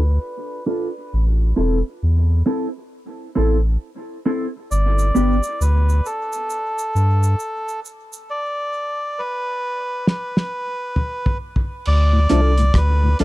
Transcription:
Already playing: sub bass D2, melodica B4
0.66 clean electric guitar D4 F4 A4
1.13 sub bass A1
1.56 sub bass E1, clean electric guitar C4 E4 A4
2.03 sub bass E2
2.46 clean electric guitar C4 E4 A4
3.35 sub bass A1, clean electric guitar C4 E4 A4
4.26 clean electric guitar C4 E4 A4
4.71 sub bass G1, melodica D5, cabasa
4.99 cabasa
5.15 sub bass G1, clean electric guitar B3 D4 G4, cabasa
5.43 cabasa
5.61 sub bass D2, melodica B4, cabasa
5.89 cabasa
6.06 melodica A4, cabasa
6.33 cabasa
6.50 cabasa
6.78 cabasa
6.95 sub bass G2, cabasa
7.23 cabasa
7.39 cabasa
7.68 cabasa
7.85 cabasa
8.13 cabasa
8.30 melodica D5
9.19 melodica B4
10.07 melodica B4, snare
10.37 snare
10.96 mid tom
11.26 floor tom
11.56 floor tom
11.85 sub bass D2, melodica D5, crash
12.13 tonewheel organ D2 A2
12.29 sub bass C2, tonewheel organ F3 A3 D4, clean electric guitar D4 F4 A4, closed hi-hat
12.58 tonewheel organ D2 A2, closed hi-hat
12.74 sub bass D2, melodica B4, kick, cross-stick, closed hi-hat
13.03 tonewheel organ D2 A2
13.19 sub bass B1, tonewheel organ F3 A3 D4, clean electric guitar D4 F4 A4, closed hi-hat

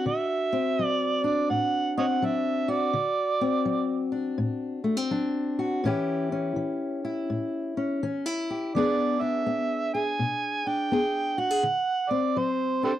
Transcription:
Already playing: steel-string acoustic guitar D4 F#4
0.06 steel-string acoustic guitar D3, harmonica E5
0.53 steel-string acoustic guitar C4
0.79 steel-string acoustic guitar F#3
0.86 harmonica D5
1.24 steel-string acoustic guitar D4, harmonica D5
1.50 steel-string acoustic guitar A2, harmonica F#5
1.97 steel-string acoustic guitar C4, harmonica C#5 D#5 F#5
2.22 steel-string acoustic guitar F#3 D4, harmonica E5
2.68 steel-string acoustic guitar F#4, harmonica D5
2.93 steel-string acoustic guitar D3
3.41 steel-string acoustic guitar C4
3.65 steel-string acoustic guitar F#3
4.12 steel-string acoustic guitar D4
4.38 steel-string acoustic guitar A2
4.84 steel-string acoustic guitar A3
4.97 steel-string acoustic guitar C4
5.11 steel-string acoustic guitar F#3 D4
5.59 steel-string acoustic guitar F#4
5.84 steel-string acoustic guitar A2 E3 C#4 E4 G4
6.32 steel-string acoustic guitar C#4
6.56 steel-string acoustic guitar E3
7.05 steel-string acoustic guitar E4
7.30 steel-string acoustic guitar A2
7.77 steel-string acoustic guitar C#4
8.03 steel-string acoustic guitar E3 C#4
8.26 steel-string acoustic guitar E4
8.50 steel-string acoustic guitar G4
8.75 steel-string acoustic guitar E3 B3 D4 G#4, harmonica D5
9.21 steel-string acoustic guitar D4, harmonica E5
9.46 steel-string acoustic guitar B3
9.94 steel-string acoustic guitar G#4, harmonica G#5
10.19 steel-string acoustic guitar B2
10.67 steel-string acoustic guitar D4, harmonica G5
10.92 steel-string acoustic guitar B3 G#4
11.38 steel-string acoustic guitar F#4, harmonica F#5
11.51 steel-string acoustic guitar G#4
11.63 steel-string acoustic guitar D3
12.10 steel-string acoustic guitar C4, harmonica D5
12.36 steel-string acoustic guitar F#3, harmonica C5
12.83 steel-string acoustic guitar D4, harmonica G4 A4 C5

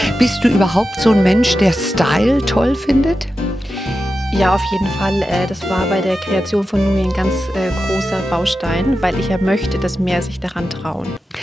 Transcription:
0.01 upright bass G1, steel-string acoustic guitar D3 F3 B3 D4 G4
0.06 violin F5
0.50 steel-string acoustic guitar D3 F3 B3 D4 G4
0.55 violin G5
0.97 upright bass D2, steel-string acoustic guitar D3 F3 B3 D4 G4, clarinet B4
1.46 steel-string acoustic guitar D3 F3 B3 D4 G4
1.76 steel-string acoustic guitar B3 D4 G4, clarinet A#4
1.93 upright bass C2, steel-string acoustic guitar C3 G3 A#3 E4 G4, clarinet A4
2.25 clarinet G4
2.42 steel-string acoustic guitar C3 G3 A#3 E4 G4
2.90 upright bass G1, steel-string acoustic guitar D3 F3 B3 D4 G4
3.37 steel-string acoustic guitar D3 F3 B3 D4 G4
3.69 steel-string acoustic guitar B3 D4 G4
3.74 violin G5
3.85 upright bass C2, steel-string acoustic guitar C3 G3 A#3 E4 G4
4.34 steel-string acoustic guitar C3 G3 A#3 E4 G4
4.40 violin A#5
4.81 upright bass D2, steel-string acoustic guitar C3 G3 A#3 E4 G4, violin A5
5.30 upright bass E2, steel-string acoustic guitar C3 G3 A#3 E4 G4, violin G5
5.61 steel-string acoustic guitar A#3 E4 G4, violin F5
5.77 upright bass F2, steel-string acoustic guitar F3 C4 D#4 A4
6.10 violin D#5
6.26 steel-string acoustic guitar F3 C4 D#4 A4
6.73 upright bass C2, steel-string acoustic guitar F3 C4 D#4 A4, violin D5
7.04 violin C5
7.23 steel-string acoustic guitar F3 C4 D#4 A4
7.53 steel-string acoustic guitar C4 D#4 A4, violin E5
7.70 upright bass C2, steel-string acoustic guitar C3 G3 A#3 E4 G4
8.02 clarinet A4
8.19 steel-string acoustic guitar C3 G3 A#3 E4 G4, clarinet C5
8.65 upright bass G1, steel-string acoustic guitar C3 G3 A#3 E4 G4, clarinet A#4
8.97 clarinet A4
9.13 steel-string acoustic guitar C3 G3 A#3 E4 G4, clarinet A#4
9.45 steel-string acoustic guitar A#3 E4 G4
9.61 upright bass C2, steel-string acoustic guitar C3 G3 A#3 E4 G4
10.09 steel-string acoustic guitar C3 G3 A#3 E4 G4
10.57 upright bass G1, steel-string acoustic guitar C3 G3 A#3 E4 G4
11.04 steel-string acoustic guitar C3 G3 A#3 E4 G4

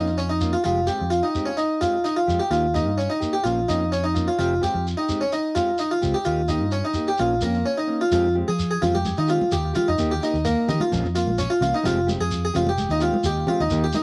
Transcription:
Already playing: fingered electric bass F2, clean electric guitar A#3, harpsichord D#4
0.07 shekere
0.18 harpsichord C#4, shekere
0.29 harpsichord D#4
0.41 clean electric guitar A#3 C#4 F4, shekere
0.53 harpsichord F4, shekere
0.64 fingered electric bass F1, clean electric guitar F3 G#3 G4, harpsichord F4, muted clean electric guitar stroke, shekere
0.87 clean electric guitar G#3 C4 G4, harpsichord G4, shekere
1.01 fingered electric bass F2
1.10 harpsichord F4, shekere
1.23 harpsichord D#4
1.35 clean electric guitar G#3 C4 G4, shekere
1.46 harpsichord C#4
1.57 harpsichord D#4, shekere
1.81 clean electric guitar G#3 C4 G4, harpsichord F4, shekere
2.04 harpsichord D#4, shekere
2.17 harpsichord F4
2.27 fingered electric bass F2, clean electric guitar G#3 C4 G4, shekere
2.40 harpsichord G4
2.51 fingered electric bass D#2, clean electric guitar D#3 A#3 D#4 G4, harpsichord F4, shekere
2.74 clean electric guitar A#3 D#4 G4, harpsichord D#4, shekere
2.87 fingered electric bass G2
2.98 harpsichord C#4, shekere
3.10 harpsichord D#4
3.20 clean electric guitar A#3 D#4 G4, shekere
3.33 harpsichord G4
3.44 fingered electric bass A#1, clean electric guitar F3 A#3 C#4 F4, harpsichord F4, shekere
3.68 fingered electric bass F2, clean electric guitar A#3 C#4 F4, harpsichord D#4, shekere
3.92 harpsichord C#4, shekere
4.04 harpsichord D#4
4.14 clean electric guitar A#3 C#4 F4, shekere
4.28 harpsichord F4
4.38 fingered electric bass F1, clean electric guitar F3 C4 G4, harpsichord F4, muted clean electric guitar stroke, shekere
4.61 clean electric guitar G#3 C4 G4, harpsichord G4, shekere
4.74 fingered electric bass F2
4.87 shekere
4.97 harpsichord D#4
5.09 clean electric guitar G#3 C4 G4, shekere
5.21 harpsichord C#4
5.32 harpsichord D#4, shekere
5.55 clean electric guitar G#3 C4 G4, harpsichord F4, shekere
5.78 harpsichord D#4, shekere
5.91 harpsichord F4
6.02 fingered electric bass C#2, clean electric guitar G#3 C4 G4, shekere
6.14 harpsichord G4
6.24 fingered electric bass D#2, clean electric guitar D#3 A#3 D#4 G4, harpsichord F4, shekere
6.48 clean electric guitar A#3 D#4 G4, harpsichord D#4, shekere
6.62 fingered electric bass G2
6.71 harpsichord C#4, shekere
6.85 harpsichord D#4
6.94 clean electric guitar A#3 D#4 G4, shekere
7.07 harpsichord G4, shekere
7.17 fingered electric bass A#1, clean electric guitar F3 A#3 C#4, harpsichord F4, shekere
7.41 fingered electric bass F2, harpsichord A#3, clean electric guitar A#3 C#4, shekere
7.54 shekere
7.66 harpsichord C#4
7.78 harpsichord D#4
7.88 clean electric guitar A#3 C#4
8.01 harpsichord F4
8.12 fingered electric bass F2, clean electric guitar F3 G#3 C4 G4, harpsichord F4, shekere
8.35 clean electric guitar G#3 C4 G4
8.48 fingered electric bass F3, harpsichord G#4, shekere
8.59 shekere
8.71 harpsichord G#4
8.82 fingered electric bass F2, clean electric guitar G#3 C4 G4, harpsichord F4, low conga, shekere
8.95 harpsichord G4, high conga
9.05 high conga, shekere
9.17 fingered electric bass D#3, harpsichord D#4, shekere
9.28 clean electric guitar G#3 C4 G4, harpsichord F4, shekere
9.41 high conga
9.52 fingered electric bass D#2, harpsichord G4, shekere
9.74 clean electric guitar G#3 G4, harpsichord F4, low conga, shekere
9.88 fingered electric bass F2, harpsichord D#4
9.98 fingered electric bass D#2, clean electric guitar D#3 A#3 D#4 G4, shekere
10.11 harpsichord G4
10.21 clean electric guitar A#3 D#4 G4, harpsichord D#4, shekere
10.34 fingered electric bass D#2, shekere
10.45 harpsichord A#3, shekere
10.68 fingered electric bass D#3, clean electric guitar A#3 D#4 G4, harpsichord D#4, low conga, shekere
10.80 harpsichord F4, high conga
10.92 fingered electric bass A#1, clean electric guitar F3 A#3 C#4 F4, high conga, shekere
11.03 fingered electric bass F2, shekere
11.15 clean electric guitar A#3 F4, harpsichord F4, muted clean electric guitar stroke, shekere
11.26 fingered electric bass A#1, high conga
11.38 harpsichord C#4, shekere
11.50 harpsichord F4
11.61 fingered electric bass C2, clean electric guitar A#3 C#4 F4, harpsichord F4, low conga, shekere
11.74 harpsichord D#4
11.83 fingered electric bass F1, clean electric guitar F3 G#3 C4 G4, harpsichord F4, shekere
12.07 clean electric guitar G#3 C4 G4, high conga, shekere
12.20 fingered electric bass F2, harpsichord G#4, shekere
12.31 shekere
12.45 harpsichord G#4
12.54 fingered electric bass F1, clean electric guitar G#3 C4 G4, harpsichord F4, low conga, shekere
12.67 harpsichord G4, high conga
12.78 high conga, shekere
12.89 fingered electric bass D#2, harpsichord D#4, shekere
13.00 clean electric guitar G#3 C4 G4, harpsichord F4, shekere
13.13 high conga
13.24 fingered electric bass D#2, harpsichord G4, shekere
13.47 clean electric guitar G#3 C4 G4, harpsichord F4, low conga
13.60 fingered electric bass D#2, harpsichord D#4
13.70 fingered electric bass D#2, clean electric guitar D#3 A#3 D#4 G4, shekere
13.84 harpsichord G4
13.93 clean electric guitar A#3 D#4, harpsichord D#4, muted clean electric guitar stroke, high conga, shekere

